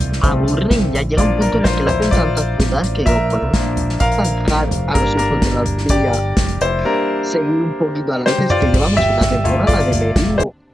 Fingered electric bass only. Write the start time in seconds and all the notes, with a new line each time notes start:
Already playing: C2
0.23 C2
0.71 C2
0.94 A#1
1.54 A1
1.65 A#1
2.13 A#1
2.60 A#1
2.83 A1
3.07 A#1
3.42 C2
3.54 A#1
4.01 A#1
4.48 A#1
4.72 F1
4.95 G1
5.31 A1
5.42 G1
5.90 G1
6.37 F1
6.61 F1
8.74 G1
9.21 G1
9.69 G1
10.16 F1
10.40 G1